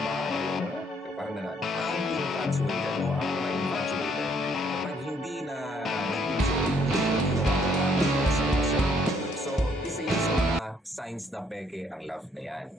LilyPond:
<<
  \new Staff \with { instrumentName = "Tonewheel organ" } { \time 4/4 \key fis \minor \tempo 4 = 113 << { <d' a''>8 <cis' fis''>2.~ <cis' fis''>8~ | <cis' fis''>2.~ <cis' fis''>8 <d' a''>8~ | <d' a''>8 <cis' fis''>2.~ <cis' fis''>8~ | <cis' fis''>2.~ <cis' fis''>8 <d' a''>8~ |
<d' a''>8 <cis' fis''>2.~ <cis' fis''>8 | } \\ { a'1~ | a'1~ | a'1~ | a'1~ |
a'1 | } >> }
  \new Staff \with { instrumentName = "Distorted electric guitar" } { \clef bass \time 4/4 \key fis \minor <d a d'>8 <fis, cis fis>8 r2 <a, e a>8 <e b e'>8 | <fis, cis fis>8 <fis, cis>8 <a, e a>8 <fis, cis>8 <fis, cis fis>4 <cis gis cis'>8 <d a d'>8~ | <d a d'>8 <fis, cis fis>8 r2 <a, e a>8 <e b e'>8 | <fis, cis fis>8 <fis, cis>8 <a, e a>8 <fis, cis>8 <fis, cis fis>4 <cis gis cis'>8 <d a d'>8~ |
<d a d'>8 <fis, cis fis>8 r2 <a, e a>8 <e b e'>8 | }
  \new Staff \with { instrumentName = "Distorted electric guitar" } { \clef bass \time 4/4 \key fis \minor r1 | r1 | r1 | <fis, cis fis>8 <fis, cis>8 <a, e a>8 <fis, cis>8 <fis, cis fis>4 <cis gis cis'>8 <d a d'>8~ |
<d a d'>8 <fis, cis fis>8 r2 <a, e a>8 <e b e'>8 | }
  \new Staff \with { instrumentName = "Distorted electric guitar" } { \clef bass \time 4/4 \key fis \minor r1 | r1 | r1 | <fis, cis fis>8 <fis, cis>8 <a, e a>8 <fis, cis>8 <fis, cis fis>4 <cis gis cis'>8 <d a d'>8~ |
<d a d'>8 <fis, cis fis>8 r2 <a, e a>8 <e b e'>8 | }
  \new Staff \with { instrumentName = "Picked electric bass" } { \clef bass \time 4/4 \key fis \minor r1 | r1 | r1 | fis,,8 fis,,8 a,,8 fis,,8 fis,,4 cis,8 d,8~ |
d,8 fis,,8 r2 a,,8 e,8 | }
  \new DrumStaff \with { instrumentName = "Drums" } \drummode { \time 4/4 r4 r4 r4 r4 | r4 r4 r4 r4 | r4 r4 r4 r4 | <cymc bd>8 cymr8 <cymr sn>8 cymr16 sn16 <bd cymr>16 sn16 cymr8 <cymr sn>8 <bd cymr>8 |
<bd cymr>8 <bd cymr>8 <cymr sn>8 cymr16 sn16 <bd cymr>8 cymr8 <cymr sn>8 <bd cymr>8 | }
>>